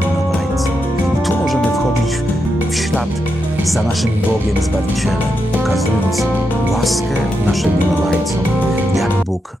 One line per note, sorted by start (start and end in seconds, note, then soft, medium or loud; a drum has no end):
0.00 0.44 F#2 medium
0.00 0.12 C#3 medium
0.00 0.12 C#4 medium
0.00 0.36 C#4 medium
0.00 high bongo medium
0.00 high conga soft
0.00 claves medium
0.00 maracas medium
0.18 0.44 F#3 medium
0.18 0.45 F#4 medium
0.18 high bongo soft
0.18 high conga soft
0.34 0.66 C4 medium
0.34 high bongo medium
0.34 high conga medium
0.34 maracas medium
0.50 0.96 C#2 medium
0.50 0.77 C#3 medium
0.50 0.77 C#4 medium
0.50 high bongo soft
0.50 high conga soft
0.50 maracas soft
0.66 1.01 A#3 medium
0.66 high bongo medium
0.66 high conga soft
0.66 claves medium
0.66 maracas medium
0.82 1.09 F3 medium
0.82 1.09 F4 medium
0.82 high bongo soft
0.82 high conga soft
0.82 maracas medium
0.98 1.74 F2 medium
0.98 1.15 C4 medium
0.98 high bongo soft
0.98 low bongo medium
0.98 high conga medium
0.98 claves medium
0.98 maracas medium
1.15 1.28 F3 medium
1.15 2.41 D4 loud
1.15 1.28 F4 medium
1.15 maracas soft
1.31 1.57 C3 medium
1.31 1.58 C4 medium
1.31 high bongo medium
1.31 high conga soft
1.31 maracas medium
1.47 high bongo soft
1.47 high conga soft
1.47 claves medium
1.47 maracas medium
1.63 1.90 D#3 medium
1.63 1.90 F4 medium
1.63 high bongo medium
1.63 high conga medium
1.63 maracas medium
1.80 2.25 A#1 medium
1.80 high bongo soft
1.80 high conga soft
1.80 maracas soft
1.96 2.09 F3 medium
1.96 2.09 F4 medium
1.96 high bongo medium
1.96 high conga soft
1.96 claves medium
1.96 maracas medium
2.12 2.39 D3 medium
2.12 2.39 D4 medium
2.12 high bongo soft
2.12 high conga soft
2.12 maracas medium
2.28 3.04 D#2 medium
2.28 high bongo soft
2.28 low bongo medium
2.28 high conga medium
2.28 maracas medium
2.45 2.71 A#2 medium
2.45 2.72 A#3 medium
2.45 high conga medium
2.45 maracas soft
2.61 high bongo medium
2.61 high conga soft
2.61 long guiro medium
2.61 claves medium
2.61 maracas medium
2.77 3.04 G3 medium
2.77 3.04 G4 medium
2.77 high bongo soft
2.77 high conga soft
2.77 maracas medium
2.93 high bongo medium
2.93 high conga medium
2.93 short guiro medium
2.93 maracas medium
3.10 3.55 D#2 medium
3.10 3.36 A#2 medium
3.10 3.37 A#3 medium
3.10 high bongo soft
3.10 high conga soft
3.10 short guiro medium
3.10 maracas soft
3.26 high bongo medium
3.26 high conga soft
3.26 long guiro medium
3.26 claves medium
3.26 maracas medium
3.42 3.69 D#3 medium
3.42 3.69 D#4 medium
3.42 high bongo soft
3.42 high conga soft
3.42 maracas medium
3.58 4.34 F2 medium
3.58 high bongo soft
3.58 low bongo medium
3.58 high conga medium
3.58 short guiro medium
3.58 claves medium
3.58 maracas medium
3.75 3.88 D#3 medium
3.75 3.89 D#4 medium
3.75 short guiro medium
3.75 maracas soft
3.91 4.18 A2 medium
3.91 4.18 A3 medium
3.91 high bongo medium
3.91 high conga soft
3.91 long guiro medium
3.91 maracas medium
4.07 high bongo soft
4.07 high conga soft
4.07 claves medium
4.23 4.50 C3 medium
4.23 4.50 C4 medium
4.23 high bongo medium
4.23 high conga medium
4.23 short guiro medium
4.23 maracas medium
4.39 4.85 C2 medium
4.39 high bongo soft
4.39 high conga soft
4.39 short guiro medium
4.39 maracas soft
4.56 4.69 D#3 medium
4.56 4.69 D#4 medium
4.56 high bongo medium
4.56 high conga soft
4.56 long guiro medium
4.56 claves medium
4.56 maracas medium
4.72 4.99 C3 medium
4.72 4.99 C4 medium
4.72 high bongo soft
4.72 high conga soft
4.72 maracas soft
4.88 5.64 A#1 medium
4.88 high bongo soft
4.88 low bongo medium
4.88 high conga medium
4.88 short guiro medium
4.88 maracas medium
5.05 5.31 D3 medium
5.05 5.35 A3 medium
5.05 5.32 D4 medium
5.05 high conga medium
5.05 short guiro medium
5.05 maracas soft
5.21 high bongo medium
5.21 high conga soft
5.21 long guiro medium
5.21 claves medium
5.21 maracas medium
5.37 5.64 A3 medium
5.37 5.64 A4 medium
5.37 high bongo soft
5.37 high conga soft
5.37 maracas medium
5.53 5.84 C4 loud
5.53 high bongo medium
5.53 high conga medium
5.53 short guiro medium
5.53 maracas medium
5.69 6.15 F2 medium
5.69 5.96 D3 medium
5.69 5.96 D4 medium
5.69 high bongo soft
5.69 high conga soft
5.69 short guiro medium
5.69 maracas soft
5.82 5.88 A3 medium
5.82 high bongo medium
5.82 long guiro medium
5.82 claves medium
5.82 maracas medium
5.86 6.01 A#3 medium
5.86 high conga soft
6.02 6.29 F3 medium
6.02 6.17 A3 medium
6.02 6.29 F4 medium
6.02 high bongo soft
6.02 high conga soft
6.02 maracas medium
6.18 6.94 A#1 medium
6.18 6.48 C4 medium
6.18 high bongo soft
6.18 low bongo medium
6.18 high conga medium
6.18 short guiro medium
6.18 claves medium
6.18 maracas medium
6.34 6.48 A3 medium
6.34 6.48 A4 medium
6.34 high conga medium
6.34 short guiro medium
6.34 maracas soft
6.50 6.77 D3 medium
6.50 6.81 A#3 medium
6.50 6.78 D4 medium
6.50 high bongo medium
6.50 high conga soft
6.50 long guiro medium
6.50 maracas medium
6.67 high bongo soft
6.67 high conga soft
6.67 claves medium
6.67 maracas medium
6.83 7.10 F3 medium
6.83 7.13 A3 medium
6.83 7.10 F4 medium
6.83 high bongo medium
6.83 high conga medium
6.83 short guiro medium
6.83 maracas medium
6.99 7.45 A#1 medium
6.99 high bongo soft
6.99 high conga soft
6.99 short guiro medium
6.99 maracas soft
7.15 7.29 G#3 medium
7.15 7.36 A#3 medium
7.15 7.29 G#4 medium
7.15 high bongo medium
7.15 high conga soft
7.15 long guiro medium
7.15 claves medium
7.15 maracas medium
7.32 7.59 F3 medium
7.32 7.59 F4 medium
7.32 high bongo soft
7.32 high conga medium
7.32 maracas medium
7.38 7.62 G#3 medium
7.48 8.24 D#2 medium
7.48 high bongo soft
7.48 low bongo medium
7.48 high conga medium
7.48 short guiro medium
7.48 maracas medium
7.60 7.83 A#3 medium
7.60 low conga medium
7.60 short guiro medium
7.64 7.78 D#3 medium
7.64 7.78 D#4 medium
7.64 maracas soft
7.80 8.30 D4 medium
7.80 high bongo medium
7.80 high conga soft
7.80 long guiro medium
7.80 claves medium
7.80 maracas medium
7.97 8.24 G3 medium
7.97 8.24 G4 medium
7.97 8.24 A#4 medium
7.97 high bongo soft
7.97 high conga soft
7.97 maracas medium
8.13 high bongo medium
8.13 high conga loud
8.13 short guiro medium
8.13 maracas medium
8.29 8.75 A#1 medium
8.29 8.56 G3 medium
8.29 8.56 G4 medium
8.29 8.56 A#4 medium
8.29 high bongo soft
8.29 high conga soft
8.29 short guiro medium
8.29 maracas soft
8.45 8.97 C4 medium
8.45 high bongo medium
8.45 high conga soft
8.45 low conga medium
8.45 long guiro medium
8.45 claves medium
8.45 maracas medium
8.61 8.88 G3 medium
8.61 8.89 G4 medium
8.61 8.89 A#4 medium
8.61 high bongo soft
8.61 high conga soft
8.61 low conga medium
8.61 maracas medium
8.77 9.23 G1 medium
8.77 high bongo soft
8.77 low bongo medium
8.77 high conga medium
8.77 short guiro medium
8.77 claves medium
8.77 maracas medium
8.94 9.08 F3 medium
8.94 9.23 A#3 loud
8.94 9.08 F4 medium
8.94 9.08 F5 medium
8.94 high conga medium
8.94 short guiro medium
8.94 maracas soft
9.10 9.23 F3 medium
9.10 9.23 F4 medium
9.10 9.23 F5 medium
9.10 high bongo medium
9.10 high conga soft
9.10 long guiro medium
9.10 maracas medium